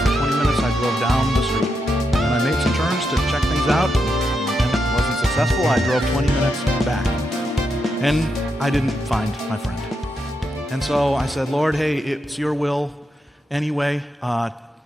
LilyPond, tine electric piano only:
\new Staff \with { instrumentName = "Tine electric piano" } { \time 4/4 \key bes \major \tempo 4 = 116 << { r1 | r1 | r1 | r1 |
r2 r8 a''16 bes''16 a''16 cis'''8 a''16~ | a''16 r2. r8. | r1 | } \\ { <bes g' a' cis''>4. r4 <bes g' a' e''>8. r16 <bes g' a' cis''>8 | <c' f' a' d''>4. r4 <c' f' a' f''>8. r16 <c' g' bes' d''>8~ | <c' g' bes' d''>4 r4. <c' g' bes' d''>8. r16 <c' g' bes' d''>8 | <bes ees' f' d''>4. r8 <bes ees' f' f''>8 <bes ees' f' ees''>4 r8 |
<bes g' a' cis''>4. r8 <bes g' a' e''>8 r4. | <c' f' a' d''>4. r8 <c' f' a' d''>8 <c' f' a' d''>4 <c' g' bes' d''>8~ | <c' g' bes' d''>4 r4 <c' g' bes' d''>8 <c' g' bes' d''>4 r8 | } >> }